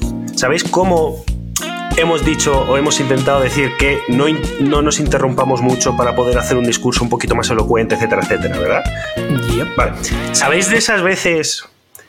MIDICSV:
0, 0, Header, 1, 7, 480
1, 0, Start_track
1, 0, Key_signature, -5, "minor"
1, 0, Tempo, 630915
1, 19, Time_signature, 4, 2, 24, 8
1, 8220, End_track
2, 0, Start_track
2, 0, Title_t, "Lead electric guitar"
2, 0, Program_c, 0, 29
2, 1236, Note_on_c, 0, 65, 81
2, 1459, Note_off_c, 0, 65, 0
2, 1471, Note_on_c, 0, 68, 89
2, 1696, Note_off_c, 0, 68, 0
2, 1717, Note_on_c, 0, 70, 73
2, 1939, Note_off_c, 0, 70, 0
2, 1957, Note_on_c, 0, 68, 85
2, 2179, Note_off_c, 0, 68, 0
2, 2200, Note_on_c, 0, 63, 86
2, 2420, Note_off_c, 0, 63, 0
2, 2437, Note_on_c, 0, 68, 73
2, 2658, Note_off_c, 0, 68, 0
2, 2681, Note_on_c, 0, 70, 90
2, 3598, Note_off_c, 0, 70, 0
2, 4116, Note_on_c, 0, 80, 89
2, 4337, Note_off_c, 0, 80, 0
2, 4357, Note_on_c, 0, 75, 94
2, 4471, Note_off_c, 0, 75, 0
2, 4478, Note_on_c, 0, 80, 87
2, 4578, Note_off_c, 0, 80, 0
2, 4592, Note_on_c, 0, 75, 87
2, 4815, Note_off_c, 0, 75, 0
2, 4833, Note_on_c, 0, 75, 85
2, 5056, Note_off_c, 0, 75, 0
2, 6033, Note_on_c, 0, 80, 82
2, 6256, Note_off_c, 0, 80, 0
2, 6281, Note_on_c, 0, 77, 75
2, 6393, Note_off_c, 0, 77, 0
2, 6402, Note_on_c, 0, 76, 83
2, 6500, Note_off_c, 0, 76, 0
2, 6518, Note_on_c, 0, 75, 86
2, 6632, Note_off_c, 0, 75, 0
2, 6647, Note_on_c, 0, 77, 92
2, 6742, Note_off_c, 0, 77, 0
2, 6757, Note_on_c, 0, 76, 92
2, 6871, Note_off_c, 0, 76, 0
2, 6882, Note_on_c, 0, 75, 81
2, 6990, Note_off_c, 0, 75, 0
2, 6990, Note_on_c, 0, 73, 88
2, 7108, Note_off_c, 0, 73, 0
2, 7121, Note_on_c, 0, 70, 80
2, 7220, Note_off_c, 0, 70, 0
2, 7237, Note_on_c, 0, 70, 96
2, 7459, Note_off_c, 0, 70, 0
2, 7714, Note_on_c, 0, 70, 75
2, 7721, Note_on_c, 0, 75, 83
2, 7939, Note_off_c, 0, 75, 0
2, 7942, Note_off_c, 0, 70, 0
2, 7951, Note_on_c, 0, 70, 74
2, 7958, Note_on_c, 0, 75, 85
2, 8167, Note_off_c, 0, 70, 0
2, 8179, Note_off_c, 0, 75, 0
2, 8194, Note_on_c, 0, 68, 69
2, 8220, Note_off_c, 0, 68, 0
2, 8220, End_track
3, 0, Start_track
3, 0, Title_t, "Tine electric piano"
3, 0, Program_c, 1, 4
3, 14, Note_on_c, 1, 61, 87
3, 15, Note_on_c, 1, 53, 85
3, 16, Note_on_c, 1, 58, 75
3, 16, Note_on_c, 1, 63, 104
3, 819, Note_off_c, 1, 61, 0
3, 820, Note_off_c, 1, 53, 0
3, 820, Note_off_c, 1, 63, 0
3, 821, Note_off_c, 1, 58, 0
3, 1211, Note_on_c, 1, 53, 64
3, 1213, Note_on_c, 1, 61, 54
3, 1214, Note_on_c, 1, 58, 58
3, 1214, Note_on_c, 1, 65, 68
3, 1618, Note_off_c, 1, 53, 0
3, 1620, Note_off_c, 1, 58, 0
3, 1620, Note_off_c, 1, 61, 0
3, 1620, Note_off_c, 1, 65, 0
3, 1685, Note_on_c, 1, 58, 62
3, 1686, Note_on_c, 1, 53, 67
3, 1686, Note_on_c, 1, 61, 57
3, 1687, Note_on_c, 1, 65, 75
3, 1893, Note_off_c, 1, 53, 0
3, 1893, Note_off_c, 1, 58, 0
3, 1893, Note_off_c, 1, 61, 0
3, 1894, Note_off_c, 1, 65, 0
3, 1927, Note_on_c, 1, 58, 74
3, 1927, Note_on_c, 1, 63, 69
3, 1928, Note_on_c, 1, 54, 70
3, 1929, Note_on_c, 1, 66, 79
3, 2735, Note_off_c, 1, 54, 0
3, 2735, Note_off_c, 1, 58, 0
3, 2735, Note_off_c, 1, 63, 0
3, 2736, Note_off_c, 1, 66, 0
3, 3129, Note_on_c, 1, 58, 60
3, 3130, Note_on_c, 1, 54, 69
3, 3130, Note_on_c, 1, 65, 74
3, 3132, Note_on_c, 1, 63, 56
3, 3537, Note_off_c, 1, 54, 0
3, 3537, Note_off_c, 1, 58, 0
3, 3537, Note_off_c, 1, 65, 0
3, 3538, Note_off_c, 1, 63, 0
3, 3612, Note_on_c, 1, 54, 83
3, 3612, Note_on_c, 1, 63, 74
3, 3614, Note_on_c, 1, 58, 67
3, 3614, Note_on_c, 1, 68, 82
3, 3815, Note_off_c, 1, 54, 0
3, 3815, Note_off_c, 1, 63, 0
3, 3816, Note_off_c, 1, 58, 0
3, 3816, Note_off_c, 1, 68, 0
3, 3852, Note_on_c, 1, 54, 94
3, 3852, Note_on_c, 1, 58, 86
3, 3852, Note_on_c, 1, 66, 103
3, 3853, Note_on_c, 1, 63, 79
3, 4657, Note_off_c, 1, 54, 0
3, 4657, Note_off_c, 1, 58, 0
3, 4657, Note_off_c, 1, 63, 0
3, 4657, Note_off_c, 1, 66, 0
3, 5052, Note_on_c, 1, 58, 59
3, 5053, Note_on_c, 1, 54, 65
3, 5053, Note_on_c, 1, 63, 60
3, 5053, Note_on_c, 1, 68, 69
3, 5458, Note_off_c, 1, 58, 0
3, 5458, Note_off_c, 1, 63, 0
3, 5459, Note_off_c, 1, 54, 0
3, 5459, Note_off_c, 1, 68, 0
3, 5530, Note_on_c, 1, 63, 77
3, 5530, Note_on_c, 1, 66, 90
3, 5531, Note_on_c, 1, 54, 77
3, 5532, Note_on_c, 1, 58, 74
3, 5734, Note_off_c, 1, 63, 0
3, 5734, Note_off_c, 1, 66, 0
3, 5735, Note_off_c, 1, 54, 0
3, 5735, Note_off_c, 1, 58, 0
3, 5769, Note_on_c, 1, 61, 87
3, 5770, Note_on_c, 1, 53, 90
3, 5770, Note_on_c, 1, 58, 83
3, 5771, Note_on_c, 1, 65, 103
3, 6576, Note_off_c, 1, 61, 0
3, 6577, Note_off_c, 1, 53, 0
3, 6577, Note_off_c, 1, 58, 0
3, 6577, Note_off_c, 1, 65, 0
3, 6969, Note_on_c, 1, 65, 73
3, 6970, Note_on_c, 1, 58, 60
3, 6971, Note_on_c, 1, 61, 60
3, 6973, Note_on_c, 1, 53, 76
3, 7377, Note_off_c, 1, 58, 0
3, 7377, Note_off_c, 1, 65, 0
3, 7378, Note_off_c, 1, 61, 0
3, 7379, Note_off_c, 1, 53, 0
3, 7449, Note_on_c, 1, 53, 72
3, 7449, Note_on_c, 1, 58, 62
3, 7449, Note_on_c, 1, 61, 63
3, 7451, Note_on_c, 1, 65, 85
3, 7654, Note_off_c, 1, 58, 0
3, 7655, Note_off_c, 1, 53, 0
3, 7655, Note_off_c, 1, 61, 0
3, 7655, Note_off_c, 1, 65, 0
3, 7685, Note_on_c, 1, 58, 67
3, 7687, Note_on_c, 1, 65, 87
3, 7688, Note_on_c, 1, 53, 81
3, 7689, Note_on_c, 1, 61, 72
3, 8220, Note_off_c, 1, 53, 0
3, 8220, Note_off_c, 1, 58, 0
3, 8220, Note_off_c, 1, 61, 0
3, 8220, Note_off_c, 1, 65, 0
3, 8220, End_track
4, 0, Start_track
4, 0, Title_t, "Clean electric guitar"
4, 0, Program_c, 2, 27
4, 6011, Note_on_c, 2, 61, 66
4, 6022, Note_on_c, 2, 58, 71
4, 6030, Note_on_c, 2, 53, 56
4, 6164, Note_off_c, 2, 61, 0
4, 6169, Note_off_c, 2, 58, 0
4, 6173, Note_off_c, 2, 53, 0
4, 6491, Note_on_c, 2, 61, 73
4, 6501, Note_on_c, 2, 58, 61
4, 6510, Note_on_c, 2, 53, 65
4, 6644, Note_off_c, 2, 61, 0
4, 6649, Note_off_c, 2, 58, 0
4, 6653, Note_off_c, 2, 53, 0
4, 6973, Note_on_c, 2, 61, 72
4, 6983, Note_on_c, 2, 58, 67
4, 6992, Note_on_c, 2, 53, 61
4, 7125, Note_off_c, 2, 61, 0
4, 7130, Note_off_c, 2, 58, 0
4, 7134, Note_off_c, 2, 53, 0
4, 7453, Note_on_c, 2, 61, 66
4, 7463, Note_on_c, 2, 58, 60
4, 7473, Note_on_c, 2, 53, 63
4, 7605, Note_off_c, 2, 61, 0
4, 7610, Note_off_c, 2, 58, 0
4, 7615, Note_off_c, 2, 53, 0
4, 7933, Note_on_c, 2, 61, 71
4, 7944, Note_on_c, 2, 58, 68
4, 7953, Note_on_c, 2, 53, 54
4, 8085, Note_off_c, 2, 61, 0
4, 8091, Note_off_c, 2, 58, 0
4, 8095, Note_off_c, 2, 53, 0
4, 8220, End_track
5, 0, Start_track
5, 0, Title_t, "Fingered electric bass"
5, 0, Program_c, 3, 33
5, 15, Note_on_c, 3, 46, 96
5, 207, Note_off_c, 3, 46, 0
5, 627, Note_on_c, 3, 34, 67
5, 906, Note_off_c, 3, 34, 0
5, 973, Note_on_c, 3, 34, 101
5, 1165, Note_off_c, 3, 34, 0
5, 1691, Note_on_c, 3, 34, 79
5, 1884, Note_off_c, 3, 34, 0
5, 1931, Note_on_c, 3, 39, 91
5, 2123, Note_off_c, 3, 39, 0
5, 2542, Note_on_c, 3, 34, 78
5, 2734, Note_off_c, 3, 34, 0
5, 2894, Note_on_c, 3, 36, 83
5, 2997, Note_off_c, 3, 36, 0
5, 3131, Note_on_c, 3, 51, 89
5, 3323, Note_off_c, 3, 51, 0
5, 3615, Note_on_c, 3, 36, 89
5, 3717, Note_off_c, 3, 36, 0
5, 3853, Note_on_c, 3, 51, 92
5, 4044, Note_off_c, 3, 51, 0
5, 4465, Note_on_c, 3, 39, 76
5, 4743, Note_off_c, 3, 39, 0
5, 4815, Note_on_c, 3, 39, 98
5, 5006, Note_off_c, 3, 39, 0
5, 5536, Note_on_c, 3, 41, 88
5, 5726, Note_off_c, 3, 41, 0
5, 5777, Note_on_c, 3, 34, 96
5, 5966, Note_off_c, 3, 34, 0
5, 6386, Note_on_c, 3, 41, 69
5, 6576, Note_off_c, 3, 41, 0
5, 6738, Note_on_c, 3, 32, 87
5, 6839, Note_off_c, 3, 32, 0
5, 6974, Note_on_c, 3, 46, 95
5, 7166, Note_off_c, 3, 46, 0
5, 7457, Note_on_c, 3, 32, 94
5, 7559, Note_off_c, 3, 32, 0
5, 7697, Note_on_c, 3, 46, 98
5, 7887, Note_off_c, 3, 46, 0
5, 8220, End_track
6, 0, Start_track
6, 0, Title_t, "Muted fingered electric bass strokes"
6, 2784, Note_on_c, 9, 29, 35
6, 2860, Note_off_c, 9, 29, 0
6, 3508, Note_on_c, 9, 29, 36
6, 3585, Note_off_c, 9, 29, 0
6, 6627, Note_on_c, 9, 29, 38
6, 6703, Note_off_c, 9, 29, 0
6, 7351, Note_on_c, 9, 29, 37
6, 7427, Note_off_c, 9, 29, 0
6, 8220, End_track
7, 0, Start_track
7, 0, Title_t, "Drums"
7, 15, Note_on_c, 9, 36, 104
7, 15, Note_on_c, 9, 42, 69
7, 91, Note_off_c, 9, 36, 0
7, 91, Note_off_c, 9, 42, 0
7, 254, Note_on_c, 9, 42, 61
7, 330, Note_off_c, 9, 42, 0
7, 493, Note_on_c, 9, 42, 69
7, 497, Note_on_c, 9, 38, 100
7, 569, Note_off_c, 9, 42, 0
7, 573, Note_off_c, 9, 38, 0
7, 629, Note_on_c, 9, 38, 30
7, 705, Note_off_c, 9, 38, 0
7, 736, Note_on_c, 9, 42, 60
7, 812, Note_off_c, 9, 42, 0
7, 972, Note_on_c, 9, 42, 76
7, 973, Note_on_c, 9, 36, 104
7, 1048, Note_off_c, 9, 42, 0
7, 1049, Note_off_c, 9, 36, 0
7, 1213, Note_on_c, 9, 42, 69
7, 1289, Note_off_c, 9, 42, 0
7, 1452, Note_on_c, 9, 36, 75
7, 1454, Note_on_c, 9, 42, 80
7, 1458, Note_on_c, 9, 38, 96
7, 1528, Note_off_c, 9, 36, 0
7, 1530, Note_off_c, 9, 42, 0
7, 1534, Note_off_c, 9, 38, 0
7, 1692, Note_on_c, 9, 36, 71
7, 1693, Note_on_c, 9, 42, 66
7, 1768, Note_off_c, 9, 36, 0
7, 1769, Note_off_c, 9, 42, 0
7, 1930, Note_on_c, 9, 42, 71
7, 1931, Note_on_c, 9, 36, 97
7, 2006, Note_off_c, 9, 42, 0
7, 2007, Note_off_c, 9, 36, 0
7, 2173, Note_on_c, 9, 42, 58
7, 2249, Note_off_c, 9, 42, 0
7, 2413, Note_on_c, 9, 42, 82
7, 2418, Note_on_c, 9, 38, 88
7, 2489, Note_off_c, 9, 42, 0
7, 2494, Note_off_c, 9, 38, 0
7, 2656, Note_on_c, 9, 42, 60
7, 2732, Note_off_c, 9, 42, 0
7, 2893, Note_on_c, 9, 36, 107
7, 2896, Note_on_c, 9, 42, 78
7, 2969, Note_off_c, 9, 36, 0
7, 2972, Note_off_c, 9, 42, 0
7, 3136, Note_on_c, 9, 42, 63
7, 3212, Note_off_c, 9, 42, 0
7, 3373, Note_on_c, 9, 36, 76
7, 3377, Note_on_c, 9, 42, 77
7, 3381, Note_on_c, 9, 38, 102
7, 3449, Note_off_c, 9, 36, 0
7, 3453, Note_off_c, 9, 42, 0
7, 3457, Note_off_c, 9, 38, 0
7, 3612, Note_on_c, 9, 36, 62
7, 3613, Note_on_c, 9, 42, 53
7, 3689, Note_off_c, 9, 36, 0
7, 3689, Note_off_c, 9, 42, 0
7, 3849, Note_on_c, 9, 42, 67
7, 3852, Note_on_c, 9, 36, 92
7, 3925, Note_off_c, 9, 42, 0
7, 3928, Note_off_c, 9, 36, 0
7, 4092, Note_on_c, 9, 42, 60
7, 4169, Note_off_c, 9, 42, 0
7, 4331, Note_on_c, 9, 42, 70
7, 4335, Note_on_c, 9, 38, 101
7, 4407, Note_off_c, 9, 42, 0
7, 4411, Note_off_c, 9, 38, 0
7, 4573, Note_on_c, 9, 42, 64
7, 4649, Note_off_c, 9, 42, 0
7, 4812, Note_on_c, 9, 42, 78
7, 4813, Note_on_c, 9, 36, 95
7, 4889, Note_off_c, 9, 36, 0
7, 4889, Note_off_c, 9, 42, 0
7, 5055, Note_on_c, 9, 42, 66
7, 5131, Note_off_c, 9, 42, 0
7, 5294, Note_on_c, 9, 42, 75
7, 5295, Note_on_c, 9, 36, 68
7, 5299, Note_on_c, 9, 38, 93
7, 5370, Note_off_c, 9, 42, 0
7, 5371, Note_off_c, 9, 36, 0
7, 5375, Note_off_c, 9, 38, 0
7, 5535, Note_on_c, 9, 36, 71
7, 5535, Note_on_c, 9, 42, 66
7, 5611, Note_off_c, 9, 42, 0
7, 5612, Note_off_c, 9, 36, 0
7, 5774, Note_on_c, 9, 42, 71
7, 5775, Note_on_c, 9, 36, 93
7, 5850, Note_off_c, 9, 42, 0
7, 5851, Note_off_c, 9, 36, 0
7, 6014, Note_on_c, 9, 42, 72
7, 6091, Note_off_c, 9, 42, 0
7, 6254, Note_on_c, 9, 42, 81
7, 6259, Note_on_c, 9, 38, 93
7, 6330, Note_off_c, 9, 42, 0
7, 6335, Note_off_c, 9, 38, 0
7, 6392, Note_on_c, 9, 38, 32
7, 6468, Note_off_c, 9, 38, 0
7, 6497, Note_on_c, 9, 42, 71
7, 6573, Note_off_c, 9, 42, 0
7, 6737, Note_on_c, 9, 36, 104
7, 6737, Note_on_c, 9, 42, 84
7, 6813, Note_off_c, 9, 36, 0
7, 6813, Note_off_c, 9, 42, 0
7, 6979, Note_on_c, 9, 42, 64
7, 7055, Note_off_c, 9, 42, 0
7, 7217, Note_on_c, 9, 36, 77
7, 7220, Note_on_c, 9, 42, 78
7, 7224, Note_on_c, 9, 38, 96
7, 7293, Note_off_c, 9, 36, 0
7, 7296, Note_off_c, 9, 42, 0
7, 7300, Note_off_c, 9, 38, 0
7, 7457, Note_on_c, 9, 36, 78
7, 7460, Note_on_c, 9, 42, 55
7, 7533, Note_off_c, 9, 36, 0
7, 7536, Note_off_c, 9, 42, 0
7, 7696, Note_on_c, 9, 36, 89
7, 7699, Note_on_c, 9, 42, 67
7, 7772, Note_off_c, 9, 36, 0
7, 7775, Note_off_c, 9, 42, 0
7, 7939, Note_on_c, 9, 42, 61
7, 8015, Note_off_c, 9, 42, 0
7, 8178, Note_on_c, 9, 42, 72
7, 8182, Note_on_c, 9, 38, 88
7, 8220, Note_off_c, 9, 38, 0
7, 8220, Note_off_c, 9, 42, 0
7, 8220, End_track
0, 0, End_of_file